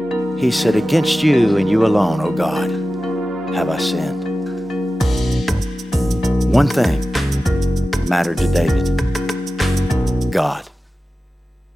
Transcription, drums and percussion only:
5.01 kick, crash, shaker
5.17 shaker
5.31 shaker
5.48 finger snap, kick, cross-stick, shaker
5.62 shaker
5.79 shaker
5.93 kick, open hi-hat, shaker
6.11 shaker
6.24 shaker
6.41 shaker
6.54 mid tom, shaker
6.70 finger snap, cross-stick, shaker
6.84 finger snap, kick, cross-stick, shaker
7.02 shaker
7.15 finger snap, cross-stick, clap, open hi-hat, shaker
7.32 shaker
7.46 kick, shaker
7.62 shaker
7.76 shaker
7.93 finger snap, cross-stick, shaker
8.06 shaker
8.24 shaker
8.38 open hi-hat, shaker
8.55 shaker
8.68 kick, shaker
8.85 shaker
8.99 finger snap, kick, cross-stick, mid tom, shaker
9.15 finger snap, cross-stick, shaker
9.29 finger snap, cross-stick, shaker
9.47 shaker
9.60 finger snap, cross-stick, clap, open hi-hat, shaker
9.77 shaker
9.91 kick, shaker
10.07 shaker
10.21 shaker

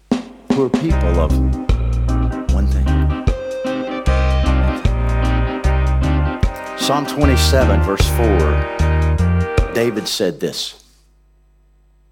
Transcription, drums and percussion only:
0.12 snare
0.50 snare
0.74 snare
0.90 closed hi-hat
1.14 closed hi-hat
1.30 closed hi-hat
1.53 closed hi-hat
1.69 kick, cross-stick, closed hi-hat
1.93 closed hi-hat
2.09 closed hi-hat
2.32 closed hi-hat
2.49 closed hi-hat
2.71 closed hi-hat
2.88 closed hi-hat
3.27 kick, cross-stick, closed hi-hat
3.51 closed hi-hat
3.66 closed hi-hat
4.06 crash
4.30 closed hi-hat
4.46 closed hi-hat
4.85 kick, cross-stick, closed hi-hat
5.09 closed hi-hat
5.25 closed hi-hat
5.64 closed hi-hat
5.87 closed hi-hat
6.03 closed hi-hat
6.43 kick, cross-stick, closed hi-hat
6.66 closed hi-hat
6.81 closed hi-hat
7.05 closed hi-hat
7.21 closed hi-hat
7.45 closed hi-hat
7.61 closed hi-hat
7.84 closed hi-hat
8.00 kick, cross-stick, closed hi-hat
8.24 closed hi-hat
8.39 closed hi-hat
8.79 closed hi-hat
9.02 closed hi-hat
9.18 closed hi-hat
9.40 closed hi-hat
9.57 kick, cross-stick, closed hi-hat
9.81 closed hi-hat
9.96 open hi-hat

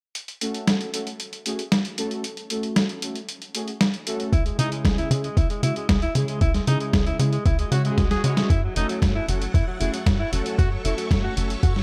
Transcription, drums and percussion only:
0.15 closed hi-hat
0.28 closed hi-hat
0.41 closed hi-hat
0.54 closed hi-hat
0.67 snare, closed hi-hat
0.81 closed hi-hat
0.94 closed hi-hat
1.07 closed hi-hat
1.20 closed hi-hat
1.33 closed hi-hat
1.46 closed hi-hat
1.59 closed hi-hat
1.72 snare, closed hi-hat
1.85 closed hi-hat
1.98 closed hi-hat
2.11 closed hi-hat
2.24 closed hi-hat
2.37 closed hi-hat
2.50 closed hi-hat
2.63 closed hi-hat
2.76 snare, closed hi-hat
2.89 closed hi-hat
3.02 closed hi-hat
3.15 closed hi-hat
3.29 closed hi-hat
3.42 closed hi-hat
3.55 closed hi-hat
3.68 closed hi-hat
3.81 snare, closed hi-hat
3.94 closed hi-hat
4.07 closed hi-hat
4.20 closed hi-hat
4.33 kick, closed hi-hat
4.46 closed hi-hat
4.59 closed hi-hat
4.72 closed hi-hat
4.85 kick, snare, closed hi-hat
4.98 closed hi-hat
5.11 closed hi-hat
5.24 closed hi-hat
5.37 kick, closed hi-hat
5.50 closed hi-hat
5.63 closed hi-hat
5.76 closed hi-hat
5.89 kick, snare, closed hi-hat
6.02 closed hi-hat
6.15 closed hi-hat
6.28 closed hi-hat
6.41 kick, closed hi-hat
6.54 snare, closed hi-hat
6.67 closed hi-hat
6.80 closed hi-hat
6.93 kick, snare, closed hi-hat
7.07 closed hi-hat
7.20 closed hi-hat
7.33 closed hi-hat
7.46 kick, closed hi-hat
7.59 closed hi-hat
7.72 closed hi-hat
7.85 closed hi-hat
7.98 kick, snare, closed hi-hat
8.11 snare, closed hi-hat
8.24 closed hi-hat
8.37 snare, closed hi-hat
8.50 kick, closed hi-hat
8.76 closed hi-hat
8.89 closed hi-hat
9.02 kick, snare, closed hi-hat
9.29 closed hi-hat
9.42 closed hi-hat
9.54 kick, closed hi-hat
9.81 closed hi-hat
9.94 closed hi-hat
10.06 kick, snare, closed hi-hat
10.33 closed hi-hat
10.46 closed hi-hat
10.59 kick, closed hi-hat
10.85 closed hi-hat
10.98 closed hi-hat
11.11 kick, snare, closed hi-hat
11.37 closed hi-hat
11.50 closed hi-hat
11.63 kick, closed hi-hat
11.76 snare

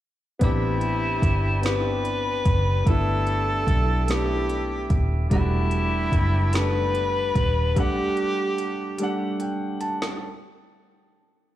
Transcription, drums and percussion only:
0.41 kick, closed hi-hat
0.81 closed hi-hat
1.22 kick, closed hi-hat
1.63 snare, closed hi-hat
2.05 closed hi-hat
2.45 kick, closed hi-hat
2.86 kick, closed hi-hat
3.27 closed hi-hat
3.67 kick, closed hi-hat
4.08 snare, closed hi-hat
4.49 closed hi-hat
4.90 kick, closed hi-hat
5.31 kick, closed hi-hat
5.71 closed hi-hat
6.12 kick, closed hi-hat
6.53 snare, closed hi-hat
6.95 closed hi-hat
7.35 kick, closed hi-hat
7.76 kick, closed hi-hat
8.17 closed hi-hat
8.58 closed hi-hat
8.98 closed hi-hat
9.40 closed hi-hat
9.81 closed hi-hat
10.02 snare

